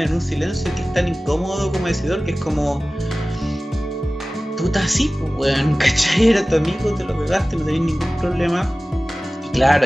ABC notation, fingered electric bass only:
X:1
M:4/4
L:1/16
Q:"Swing 16ths" 1/4=98
K:D
V:1 name="Fingered electric bass" clef=bass
F,,,2 z E,,,2 z F,,, z3 C,, z B,,, z F,,, z | D,,2 z A,,,2 z D,, z6 z A,,, z | G,,,2 z D,,2 z G,,, z3 D,, z B,,, z G,,, z | F,,,2 z E,,,2 z F,,, z6 z C,, F,, |]